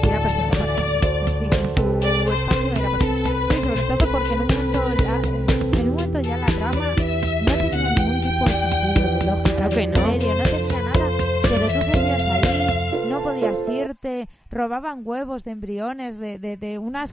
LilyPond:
<<
  \new Staff \with { instrumentName = "Violin section" } { \time 4/4 \key e \minor \tempo 4 = 121 a'4 d''2 r4 | d''8 c''4 b'8 a'8 b'8 c''4 | b'4 b'2 r4 | r8 a'8 b'8 d''8 e''4 e''8 fis''8 |
g''8 g''2. r8 | d''8 c''4 b'8 c''4 d''8 e''8 | f''2. r4 | }
  \new Staff \with { instrumentName = "Felt piano" } { \time 4/4 \key e \minor <fis' a' d''>8. r16 <fis' a' d''>8. r16 <fis' a' c''>8. r16 <fis' a' c''>8 <c' a' b'>8~ | <c' a' b'>8 r8 <c' a' b'>8. r16 <c' a' b'>8. r16 <c' a' c''>8. r16 | <c' a' b'>8. r16 <c' a' b'>8. r16 <c' a' b'>8. r16 <c' a' b'>8 <e' g' b'>8~ | <e' g' b'>8 r8 <e' g' b'>8. r16 <e' g' b'>8. r16 <e' g' b'>8. r16 |
<e' g' b'>8. r16 <e' g' d''>8. r16 <e' g' b'>8. r16 <e' g' d''>8. r16 | <f' a' c''>8. r16 <f' a' c''>8. r16 <f' a' c''>8. r16 <f' a' c''>8. r16 | <f' a' c''>8. r16 <f' a' c''>8. r16 <f' a' b'>8. r16 <f' a' c''>8. r16 | }
  \new Staff \with { instrumentName = "Felt piano" } { \clef bass \time 4/4 \key e \minor a,4. r2 c8~ | c4 r2 r8 c8~ | c4 r2 r8 b,8~ | b,4 r2 r8 b,8~ |
b,4 r2. | c4. r2 r8 | c4. r4 a''8 f''8 e''8 | }
  \new Staff \with { instrumentName = "Fingered electric bass" } { \clef bass \time 4/4 \key e \minor d,4 d,4 d,4. c,8~ | c,4 c,4 c,4 c,8 b,,8 | c,4 c,4 c,4. e,8~ | e,4 e,4 e,4 e,8 d,8 |
e,4 e,4 e,2 | f,4 f,4 f,4 g,8 e,8 | f,4 f,4 r2 | }
  \new DrumStaff \with { instrumentName = "Drums" } \drummode { \time 4/4 <hh bd>8 hh8 <hh bd sn>8 <hh tomfh>8 <hh bd>8 <hh tomfh>8 <hh bd sn>16 tomfh16 <hh bd>8 | hh8 hh8 <hh bd sn>8 <hh tomfh>8 <hh bd>8 <hh tomfh>8 <hh bd sn>16 tomfh16 <hh sn>8 | <hh bd>8 hh8 <hh bd sn>8 <hh tomfh>8 <hh bd>8 <hh tomfh>8 <hh bd sn>16 tomfh16 <hh bd sn>8 | hh8 hh8 <hh bd sn>8 <hh tomfh>8 <hh bd>8 <hh tomfh>8 <hh bd sn>16 tomfh16 hh8 |
<hh bd>8 hh8 <hh bd sn>8 <hh tomfh>8 <hh bd>8 <hh tomfh>8 <hh bd sn>16 tomfh16 <hh sn>8 | <hh bd>8 hh8 <hh bd sn>8 <hh tomfh>8 <hh bd>8 <hh tomfh>8 <hh bd sn>16 tomfh16 hh16 tomfh16 | <hh bd>8 hh8 <hh bd sn>8 <hh tomfh>8 r4 r4 | }
>>